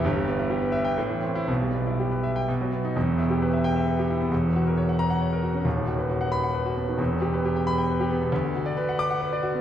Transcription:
\new Staff \with { instrumentName = "Grand piano" } { \time 3/4 \key e \minor \tempo 4 = 134 << { r4. r16 g''16 r8. e'16 | r4. r16 g''16 r8. dis'16 | r4. g''8 r4 | r4. ais''8 r4 |
r4. b''8 r4 | r4. b''8 r4 | r4. d'''8 r4 | } \\ { <g,, g,>16 g16 b16 e'16 g'16 b'16 e''8 a,16 e16 c'8 | <b,, b,>16 g16 b16 e'16 g'16 b'16 e''8 b,16 fis16 b8 | <e,, e,>16 b,16 e'16 g'16 b'16 e''8 e''16 b'16 g'16 e'16 b16 | <e,, e,>16 e16 fis'16 ais'16 cis''16 fis''8 fis''16 cis''16 ais'16 fis'16 cis'16 |
<dis,, dis,>16 dis16 fis'16 b'16 fis'16 fis''8 fis''16 b'16 fis'16 b16 dis16 | <e,, e,>16 b,16 g'16 b'16 g'16 g''8 g''16 b'16 g'16 b16 b,16 | d,16 d16 fis'16 d''16 b'16 fis''8 fis''16 b'16 d''16 fis'16 b16 | } >> }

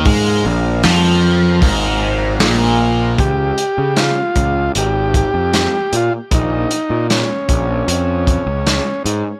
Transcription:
<<
  \new Staff \with { instrumentName = "Transistor combo organ" } { \time 4/4 \key bes \dorian \tempo 4 = 77 r1 | g'4 f'4 g'8 g'4 f'8 | ees'4 des'2~ des'8 r8 | }
  \new Staff \with { instrumentName = "Tonewheel organ" } { \time 4/4 \key bes \dorian <des f bes f' bes'>1 | r1 | r1 | }
  \new Staff \with { instrumentName = "Overdriven electric guitar" } { \clef bass \time 4/4 \key bes \dorian aes8 bes,8 f4 aes,4 bes,4 | r1 | r1 | }
  \new Staff \with { instrumentName = "Picked electric bass" } { \clef bass \time 4/4 \key bes \dorian aes,8 bes,,8 f,4 aes,,4 bes,,4 | des,8 r16 des8 r16 des,8 aes,,8. f,8 r16 bes,16 r16 | bes,,8 r16 bes,8 r16 bes,,8 f,8. des,8 r16 aes,16 r16 | }
  \new DrumStaff \with { instrumentName = "Drums" } \drummode { \time 4/4 <hho bd>4 <hho sn>4 <hho bd>4 <hho sn>4 | <hh bd>8 hh8 <hh sn>8 <hh bd>8 hh8 <hh bd>8 <hh sn>8 hh8 | <hh bd>8 hh8 <hh sn>8 <hh bd>8 hh8 <hh bd>8 <hh sn>8 hh8 | }
>>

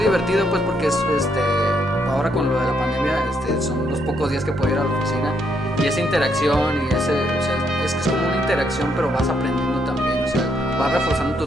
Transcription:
<<
  \new Staff \with { instrumentName = "Horn section" } { \time 6/8 \key f \minor \tempo 4. = 53 << { bes'4 des''8 d''4 r8 | c''2 r4 | c''4 ees''8 ees''8 des''8 c''8 | ees''4 ees''8 e''8 r8 c''8~ |
c''4 ees''8 e''4. | } \\ { <des' f'>4 r8 <f' b'>4. | <e' g'>2 r4 | <ees' g'>4. r4. | <aes' c''>4. <g' bes'>4 <f' aes'>8~ |
<f' aes'>4 r8 <g' bes'>4. | } >> }
  \new Staff \with { instrumentName = "Tonewheel organ" } { \time 6/8 \key f \minor << { r2. | r2 bes''8 f''8 | r2. | r2. |
r2. | } \\ { <aes bes des' f' bes'>4. <g b d' f' b'>4. | <c' e' g'>4. <ees f g des' c''>4. | <c aes ees' g' bes' ees''>2. | <aes c' ees' f' c''>4. <bes c' b' c'' e'' g''>4. |
<c' f' g' aes'>4. <g bes c' e' bes'>4. | } >> }
  \new Staff \with { instrumentName = "Grand piano" } { \time 6/8 \key f \minor <bes des' f' aes' des''>4 r8 <b d' f' g' d''>4 r8 | <e' g' b' c''>4 r8 <f g des' c'' ees''>4 r8 | <aes c' ees' g' b' c''>4 r8 <c aes ees' g' ees''>4 r8 | <aes c' ees' f' c''>4 r8 <bes c' ees' e' g' c''>4 r8 |
<c' f' aes'>4 r8 <bes c' e' g' c''>4 r8 | }
  \new Staff \with { instrumentName = "Grand piano" } { \clef bass \time 6/8 \key f \minor bes,4. g,4. | c4. ees4. | aes,4. r4. | r4. bes,4. |
c4. c4. | }
  \new Staff \with { instrumentName = "Fingered electric bass" } { \clef bass \time 6/8 \key f \minor bes,,4. g,,4 b,,8 | c,4. ees,4 g,,8 | aes,,2~ aes,,8 e,,8 | f,,4. c,4 b,,8 |
c,4. c,4 e,,8 | }
  \new DrumStaff \with { instrumentName = "Drums" } \drummode { \time 6/8 r4. r4. | r4. r4. | <bd rb>8 rb8 rb8 <rb sn>8 rb8 <bd rb>8 | <bd rb>8 rb8 rb8 <rb sn>8 rb8 rb8 |
<bd rb>8 rb8 rb8 <rb sn>8 rb8 <bd rb>8 | }
>>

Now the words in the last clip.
divertido pues porque es, este, ahora con lo de la pandemia este, son los pocos días que puedo ir a la oficina y esa interacción y ese, o sea, es que es como una interacción pero vas aprendiendo también, o sea, vas reforzando tu